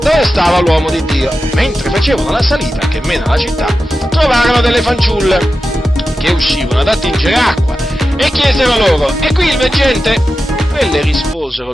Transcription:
Already playing: D#4 A#4 G#5
0.02 D#1 D#4, open hi-hat
0.13 D#1 D#4 G#4 D#5, closed hi-hat
0.24 D#4 G4, kick, clap, closed hi-hat
0.35 D#2 C#4 D#4, closed hi-hat
0.45 D#2 C#4 G4, open hi-hat
0.56 D#2 D#4, closed hi-hat
0.67 D#4, kick, closed hi-hat, reverse cymbal
0.78 C#2 D#4, clap, closed hi-hat
0.88 C#2 D#4, open hi-hat
0.99 C#2 A#4, closed hi-hat
1.10 D#4, kick, clap, closed hi-hat
1.21 D#1 D#5, closed hi-hat
1.32 D#1 D#5, open hi-hat
1.42 D#1 D#4, closed hi-hat
1.53 D#4 G#4 D#5, kick, closed hi-hat, crash
1.64 D#1, closed hi-hat
1.75 E1 D#5, open hi-hat
1.86 D#1 E4 G4, closed hi-hat
1.96 E4, kick, clap, closed hi-hat
2.07 D#1 C#4 D#5, closed hi-hat
2.18 D#1 D#4, open hi-hat
2.29 D#1 D#5, closed hi-hat
2.40 G4, kick, closed hi-hat
2.50 D#1 D#4, closed hi-hat
2.61 D#1 C#4, open hi-hat
2.72 D#1 C#4 E5, closed hi-hat
2.83 D#4, kick, clap, closed hi-hat
2.94 D#1, closed hi-hat
3.04 D#1 D#5, open hi-hat
3.15 D#1 E4, closed hi-hat
3.26 E4 A#4, kick, closed hi-hat
3.37 D#2 C#4, closed hi-hat
3.47 D#1 D#4, open hi-hat
3.58 D#1 D#4 G#4 D#5, closed hi-hat
3.69 D#4 G4, kick, clap, closed hi-hat
3.80 D#2 D#4, closed hi-hat
3.91 D#2 C#4 D#4 G4, open hi-hat
4.01 D#2 E5, closed hi-hat
4.12 D#4, kick, closed hi-hat
4.23 D#1 D#4, closed hi-hat
4.34 D#1 D#5, open hi-hat
4.45 D#1 D#4 E4, closed hi-hat
4.55 D#4 E4, kick, clap, closed hi-hat
4.66 D#2 C#4, closed hi-hat
4.77 D#2 D#4, open hi-hat
4.88 D#2 D#5, closed hi-hat
4.99 G4 A#4, kick, closed hi-hat
5.09 D#1 D#4, closed hi-hat
5.20 E1 C#4, open hi-hat
5.31 D#1 G#4 E5, closed hi-hat
5.42 D#4, kick, clap, closed hi-hat
5.53 D#1, closed hi-hat
5.63 D#1 G4 D#5, open hi-hat
5.74 D#1 E4, closed hi-hat
5.85 E4, kick, closed hi-hat
5.96 D#1 C#4 D#4, closed hi-hat
6.07 D#1 D#4, open hi-hat
6.17 D#1 C#4 D#5, closed hi-hat
6.28 D#4 G4, kick, clap, closed hi-hat
6.39 D#1 D#4, closed hi-hat
6.50 D#1 C#4, open hi-hat
6.60 D#1 E5, closed hi-hat
6.71 D#4 G#4, kick, closed hi-hat
6.82 D#2, closed hi-hat
6.93 D#1 D#5, open hi-hat
7.04 D#1 D#4 E4 G4, closed hi-hat
7.14 D#4 E4, kick, clap, closed hi-hat
7.25 D#2 C#4, closed hi-hat
7.36 D#2 C#4 D#4, open hi-hat
7.47 D#2 D#5, closed hi-hat
7.58 G4, kick, closed hi-hat
7.68 D#1 D#4, closed hi-hat
7.79 D#1 E5, open hi-hat
7.90 D#1 D#4, closed hi-hat
8.01 C#4 A#4, kick, clap, closed hi-hat
8.12 D#2, closed hi-hat
8.22 D#2 C#4, open hi-hat
8.33 D#2 A#4, closed hi-hat
8.44 E4 G#4 G#5, kick, closed hi-hat, ride
8.55 D#1 C#4, closed hi-hat
8.65 E1 D#4, open hi-hat
8.76 D#1 G4 D#5, closed hi-hat
8.87 G4, kick, clap, closed hi-hat, ride
8.98 D#1 D#4 C#5, closed hi-hat
9.09 D#1 C#4 D#4, open hi-hat
9.19 D#1 D#4, closed hi-hat
9.30 D#4, kick, closed hi-hat, ride
9.41 D#1 D#4, closed hi-hat
9.52 D#1 D#5, open hi-hat
9.63 D#1 C#4 E4, closed hi-hat
9.73 D#4 E4, kick, clap, closed hi-hat, ride
9.84 D#1 C#4, closed hi-hat
9.95 D#1 D#4, open hi-hat
10.06 D#1 D#5, closed hi-hat
10.17 G4 A#4, kick, closed hi-hat, ride
10.27 D#2 D#4, closed hi-hat
10.38 D#1 C#4, open hi-hat
10.49 D#1 D#4 G#4, closed hi-hat
10.60 D#4, kick, clap, closed hi-hat, ride
10.71 D#2 D#4, closed hi-hat
10.81 D#2 D#4 G4 D#5, open hi-hat
10.92 D#2 E4, closed hi-hat
11.03 E4, kick, closed hi-hat, ride
11.14 D#1 C#4 D#4, closed hi-hat
11.24 D#1 D#4, open hi-hat

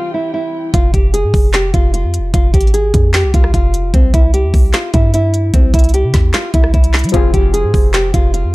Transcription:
Already playing: C3 E3 G3 C4 E4 F4 G4 G5
0.14 E4
0.34 E4
0.74 F1 F4, kick, closed hi-hat
0.94 F1 G4, kick, closed hi-hat
1.14 G#4, closed hi-hat
1.24 G#2
1.34 F1, kick, open hi-hat
1.54 G4, snare, clap, closed hi-hat
1.74 F1 F4, kick, closed hi-hat
1.94 F4, closed hi-hat
2.04 F2
2.14 closed hi-hat
2.19 F1
2.34 F1 F4, kick, closed hi-hat
2.54 G#1 G4, kick, closed hi-hat
2.61 closed hi-hat
2.67 closed hi-hat
2.74 G#4, closed hi-hat
2.94 F2, kick, closed hi-hat
3.14 G4, snare, clap, closed hi-hat
3.24 C2
3.34 C2 F4, kick, closed hi-hat
3.44 cross-stick
3.54 F1 F4, kick, closed hi-hat
3.74 closed hi-hat
3.94 C2 C4, kick, closed hi-hat
4.14 C2 E4, kick, closed hi-hat
4.34 G4, closed hi-hat
4.44 E2
4.54 C2, kick, open hi-hat
4.73 F4, snare, clap, closed hi-hat
4.94 G2 E4, kick, closed hi-hat
5.14 E4, closed hi-hat
5.34 closed hi-hat
5.54 C2 C4, kick, closed hi-hat
5.74 C2 E4, kick, closed hi-hat
5.79 closed hi-hat
5.84 closed hi-hat
5.89 closed hi-hat
5.94 G4, closed hi-hat
6.04 C3
6.14 E2, kick, snare, closed hi-hat
6.34 F4, snare, clap, closed hi-hat
6.54 C2 E4, kick, closed hi-hat
6.64 cross-stick
6.74 C2 E4, kick, closed hi-hat
6.84 closed hi-hat
6.94 snare, clap, closed hi-hat
6.99 closed hi-hat
7.04 G3, closed hi-hat
7.09 F3, closed hi-hat
7.13 F1 C4 F4 G#4, kick, closed hi-hat
7.34 F1 G4, kick, closed hi-hat
7.54 G#4, closed hi-hat
7.64 G#2
7.74 F1, kick, open hi-hat
7.94 G4, snare, clap, closed hi-hat
8.14 F1 F4, kick, closed hi-hat
8.34 F4, closed hi-hat
8.44 F2

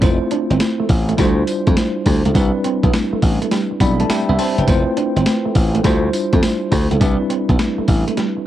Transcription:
0.01 F1 A3 C4 E4 F4 C5, kick, closed hi-hat, tambourine
0.22 muted clean electric guitar stroke
0.31 D4, closed hi-hat
0.50 G1 C4, closed hi-hat
0.60 snare, closed hi-hat, tambourine
0.80 A3
0.89 A1, muted clean electric guitar stroke, kick, open hi-hat, tambourine
1.09 A3, closed hi-hat
1.17 D2 G3 D4 E4 F4 C5, kick, snare, closed hi-hat, tambourine
1.38 muted clean electric guitar stroke
1.47 closed hi-hat, tambourine
1.67 F2 A3, kick, closed hi-hat
1.77 muted clean electric guitar stroke, snare, closed hi-hat, tambourine
2.06 D2 G3, kick, open hi-hat, tambourine
2.25 C#2 A3, closed hi-hat
2.34 C2 G3 C4 D4 E4 B4, kick, closed hi-hat, tambourine
2.54 muted clean electric guitar stroke
2.64 C4, closed hi-hat
2.83 B1 B3, kick, closed hi-hat
2.93 snare, closed hi-hat, tambourine
3.13 A3, muted slap bass stroke
3.22 A1, muted clean electric guitar stroke, kick, open hi-hat, tambourine
3.42 A3, closed hi-hat
3.51 G3, snare, closed hi-hat, tambourine
3.71 muted clean electric guitar stroke
3.80 B1 G3 C4 D4 E4 D5 B5, kick, closed hi-hat, tambourine
4.00 A3 A5, closed hi-hat
4.10 G4 E5 G5, muted slap bass stroke, muted clean electric guitar stroke, snare, closed hi-hat, tambourine
4.29 C2 B3 E5
4.39 C4 C5 A5, open hi-hat, tambourine
4.58 F#1 B4 G5, closed hi-hat
4.67 F1 A3 C4 E4 F4 C5, kick, closed hi-hat, tambourine
4.87 muted clean electric guitar stroke
4.97 D4, closed hi-hat
5.16 G1 C4, closed hi-hat
5.26 snare, closed hi-hat, tambourine
5.45 A3
5.55 A1, muted clean electric guitar stroke, kick, open hi-hat, tambourine
5.75 A3, closed hi-hat
5.84 D2 G3 D4 E4 F4 C5, kick, snare, closed hi-hat, tambourine
6.04 muted clean electric guitar stroke
6.13 closed hi-hat, tambourine
6.33 F2 A3, kick, closed hi-hat
6.43 muted clean electric guitar stroke, snare, closed hi-hat, tambourine
6.72 D2 G3, kick, open hi-hat, tambourine
6.91 C#2 A3, closed hi-hat
7.00 C2 G3 C4 D4 E4 B4, kick, closed hi-hat, tambourine
7.20 muted clean electric guitar stroke
7.30 C4, closed hi-hat
7.49 B1 B3, kick, closed hi-hat
7.59 snare, closed hi-hat, tambourine
7.78 A3, muted slap bass stroke
7.88 A1, muted clean electric guitar stroke, kick, open hi-hat, tambourine
8.08 A3, closed hi-hat
8.17 G3, snare, closed hi-hat
8.37 muted clean electric guitar stroke

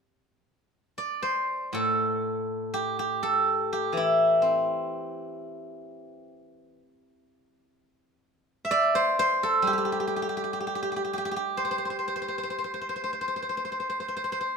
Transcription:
0.98 D5
1.22 C5
1.73 A2 A4
2.74 G4
2.99 G4
3.23 A4
3.73 G4
3.93 E3
3.97 E4
4.42 C4
8.65 E5
8.71 D5
8.95 C5
9.19 C5
9.43 A4
9.62 G3
9.67 G4
9.73 G4
9.78 G4
9.85 G4
9.92 G4
10.00 G4
10.07 G4
10.16 G4
10.22 G4
10.29 G4
10.37 G4
10.44 G4
10.53 G4
10.60 G4
10.67 G4
10.75 G4
10.83 G4
10.92 G4
10.96 G4
11.05 G4
11.13 G4
11.18 G4
11.25 G4
11.31 G4
11.36 G4
11.57 C5
11.65 C5
11.71 C5
11.78 C5
11.85 C5
11.90 C5
11.99 C5
12.08 C5
12.16 C5
12.22 C5
12.28 C5
12.38 C5
12.43 C5
12.50 C5
12.58 C5
12.64 C5
12.74 C5
12.81 C5
12.89 C5
12.96 C5
13.04 C5
13.13 C5
13.21 C5
13.28 C5
13.36 C5
13.42 C5
13.49 C5
13.57 C5
13.65 C5
13.72 C5
13.80 C5
13.90 C5
14.00 C5
14.08 C5
14.17 C5
14.24 C5
14.32 C5
14.41 C5

